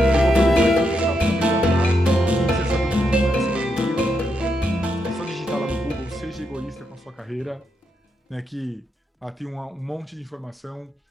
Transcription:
Already playing: C2 C3 E3 A#3 C4 E4 A#4 E5
0.14 G4, high conga
0.34 C3 E3 A#3 C4 E4, cowbell, high conga, short guiro
0.56 E2 E3 A#3 C4 E4 A#4, cowbell, high conga, short guiro, claves
0.76 G4, muted nylon-string guitar stroke, cowbell, high conga, long guiro
0.99 A#3 C4 E4, high conga
1.20 F2 E3 A#3 C4 E4, cowbell, high conga, short guiro, claves
1.41 A3 A#3 C4 E4, cowbell, short guiro
1.62 F2 C3 A3 C4 F4, cowbell, high conga, long guiro
1.85 high conga, claves
2.05 C3 E3 A3 C4 F4, cowbell, high conga, short guiro
2.26 C2 E3 A3 C4 F4, high conga, short guiro
2.48 A3, muted nylon-string guitar stroke, cowbell, high conga, low conga, long guiro, claves
2.69 A3 C4 F4, high conga, low conga
2.90 C2 E3 A3 C4 F4, cowbell, high conga, short guiro
3.12 A3 C4 F4 C5, high conga, short guiro
3.33 C3 E3 A#3 C4 E4, cowbell, high conga, long guiro, claves
3.55 G4, high conga
3.75 C3 E3 A#3 C4 E4, cowbell, high conga, short guiro
3.97 C2 E3 A#3 C4 E4 C5, cowbell, high conga, short guiro, claves
4.19 G4, muted nylon-string guitar stroke, cowbell, high conga, long guiro
4.40 A#3 C4 E4, high conga
4.61 F2 E3 A#3 C4 E4, cowbell, high conga, short guiro, claves
4.83 A3 A#3 C4 E4, cowbell, short guiro
5.04 C3 A3 C4 F4, cowbell, high conga, long guiro
5.27 high conga, claves
5.47 C3 E3 A3 C4 F4, cowbell, high conga, short guiro
5.67 C2 E3 A3 C4 F4, high conga, short guiro
5.89 A3, muted nylon-string guitar stroke, cowbell, high conga, low conga, long guiro, claves
6.11 A3 C4 F4, high conga, low conga
6.32 C2 E3 A3 C4 F4, cowbell, high conga, short guiro
6.54 A3 C4 F4 C5, high conga, short guiro
6.75 C3 E3 A#3 C4 E4, cowbell, long guiro, claves
6.97 G4, high conga
7.17 C3 E3 A#3 C4 E4, cowbell, high conga, short guiro
7.39 G2 E3 A#3 C4 E4 C5, cowbell, high conga, short guiro, claves
7.60 G4, muted nylon-string guitar stroke, cowbell, high bongo, high conga, long guiro
7.82 A#3 C4 E4, low bongo, high conga
8.03 C2 E3 A#3 C4 E4, cowbell, low bongo, high conga, short guiro, claves
8.24 A#3 C4 E4, cowbell, low bongo, short guiro

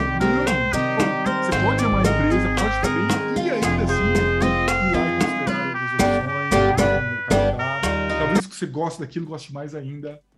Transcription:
Already playing: C2 D#3 G3 C4 G4
0.20 D#3 G3 C4 G4 A#4, high conga, maracas
0.47 C5, muted steel-string acoustic guitar stroke, high bongo, high conga, maracas
0.73 C3 D#3 G3 C4 D#4 G4, high conga, maracas
0.99 D#3 G3 C4 G4, high bongo, low bongo, high conga, claves, maracas
1.26 A#4 C5, high conga, maracas
1.51 G#1 D#3 G#3 C4 G#4 C5, high bongo, high conga, maracas
1.78 D5, high bongo, high conga, maracas
1.91 G#1
2.04 D#3 G#3 C4 D#4 G#4 A#4, high bongo, high conga, claves, maracas
2.30 G#3 C4 G#4, high conga, maracas
2.57 C4 G4, muted steel-string acoustic guitar stroke, high bongo, high conga, maracas
2.83 G#2 G#3 C4 G#4 A#4, high bongo, high conga, claves, maracas
3.08 D#3 G#3 C4 G#4, high bongo, low bongo, high conga, maracas
3.36 F4, high bongo, high conga, maracas
3.61 F1 C3 F3 G#3 C4 F4 G#4, high bongo, high conga, claves, maracas
3.89 G#4 C5, high conga
4.01 F1
4.15 F3 G#3 C4 F4, high bongo, high conga, claves, maracas
4.40 F3 G#3 C4 F4 D#5, high conga, maracas
4.67 F5, muted steel-string acoustic guitar stroke, high bongo, high conga, maracas
4.93 F2 F3 G#3 C4 F4 G#4, high conga
5.19 F3 G#3 C4 F4, high bongo, low bongo, high conga, claves, maracas
5.47 F4 B4, high conga, maracas
5.75 G4
5.99 G1 D3 G3 B3 D4 G4, high bongo, high conga, claves, maracas
6.27 G4
6.51 G1 D3 G3 B3 D4 G4, high bongo, high conga, claves, maracas
6.77 G1 D3 G3 B3 D4 G4 B4, high bongo, high conga, claves, maracas
7.30 G1 D3 G3 B3 D4 G4, high bongo, high conga, claves, maracas
7.59 A#4
7.82 D#2 D#3 G3 D#4 F4, high bongo, high conga, claves, maracas
8.09 G3 D#4 F4, high conga
8.22 A#1
8.35 A#3, high bongo, high conga, claves, maracas

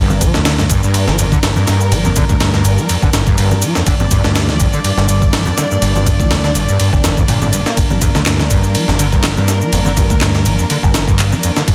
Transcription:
Already playing: G1 G2 G3 A#3 D4 A#4
0.10 high conga, shaker
0.21 F3, kick, ride, low conga, shaker
0.34 D2 F2, snare, shaker
0.45 D3, snare, ride, shaker
0.59 G2, snare, shaker
0.70 G1 G2, kick, ride, shaker
0.83 G2, shaker
0.94 muted picked electric bass stroke, ride, shaker
1.08 G1 F3, snare, shaker
1.19 F2, ride, shaker
1.32 D3, kick, shaker
1.43 G1 G2, snare, ride, shaker
1.56 G2, high conga, shaker
1.67 G2, snare, ride, shaker
1.81 shaker
1.92 G1 F3, ride, shaker
2.05 F2, high conga, shaker
2.16 D3, kick, ride, low conga, shaker
2.29 D2 G2, kick, shaker
2.40 G2, snare, ride, shaker
2.54 G2, snare, shaker
2.65 G1, ride, shaker
2.78 F3, shaker
2.89 F2, ride, shaker
3.02 G1 D3, kick, shaker
3.13 G2, snare, ride, shaker
3.26 G2, kick, shaker
3.38 G1 G2, ride, shaker
3.51 high conga, shaker
3.62 F3, ride, shaker
3.75 F2, snare, shaker
3.86 G1 D3 D5, kick, ride, shaker
4.00 G2, high conga, shaker
4.11 G2, kick, ride, low conga, shaker
4.24 D2 G2, snare, shaker
4.35 snare, ride, shaker
4.49 F3, snare, shaker
4.60 G1 F2, kick, ride, shaker
4.73 D3, shaker
4.84 G2, muted picked electric bass stroke, ride, shaker
4.97 G1 G2, snare, shaker
5.09 G2, ride, shaker
5.22 kick, shaker
5.33 G1 F3, snare, ride, shaker
5.46 F2, high conga, shaker
5.58 D3, snare, ride, shaker
5.71 G2, shaker
5.82 G1 G2, ride, shaker
5.95 G2, high conga, shaker
6.06 kick, ride, low conga, shaker
6.20 D2 F3, kick, shaker
6.31 F2, snare, ride, shaker
6.44 D3, snare, shaker
6.55 G1 G2, ride, shaker
6.68 G2, shaker
6.80 G2, ride, shaker
6.93 G1, kick, shaker
7.04 F2, snare, ride, shaker
7.17 F2, kick, shaker
7.28 G1 A#2, ride, shaker
7.42 A2, high conga, shaker
7.53 G2, ride, shaker
7.66 A#3, snare, shaker
7.77 G1 A#4, kick, ride, shaker
7.90 F3, high conga, shaker
8.01 F2, kick, ride, low conga, shaker
8.15 D2 D3, snare, shaker
8.26 G2, snare, clap, ride, shaker
8.39 G3, snare, shaker
8.50 G1 G2, kick, ride, shaker
8.63 shaker
8.75 F3, muted picked electric bass stroke, ride, shaker
8.88 G1 F2, snare, shaker
8.99 D3, ride, shaker
9.12 G2, kick, shaker
9.24 G1 G3, snare, clap, ride, shaker
9.37 G2, high conga, shaker
9.48 snare, ride, shaker
9.61 F3, shaker
9.73 G1 F2, ride, shaker
9.85 D3, high conga, shaker
9.97 G2, kick, ride, low conga, shaker
10.10 D2 G3, kick, shaker
10.21 G2, snare, clap, ride, shaker
10.34 snare, shaker
10.45 G1 F3, ride, shaker
10.59 F2, shaker
10.70 D3, ride, shaker
10.83 G1 G2, kick, shaker
10.94 G3, snare, ride, shaker
11.08 G2, kick, shaker
11.19 G1, clap, ride, shaker
11.32 F3, high conga, shaker
11.43 F2, ride, shaker
11.56 D3, snare, shaker
11.67 G1 G2 F4, kick, ride, shaker

